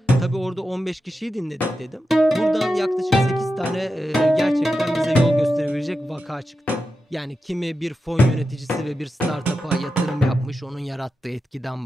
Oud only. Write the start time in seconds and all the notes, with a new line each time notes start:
2.11 D#4
2.31 D4
2.35 D#4
2.61 F#4
3.12 G4
4.14 D#4
4.39 D4
4.65 D#4
4.73 D#4
4.80 D#4
4.87 D#4
4.95 D#4
5.04 D#4
5.16 D4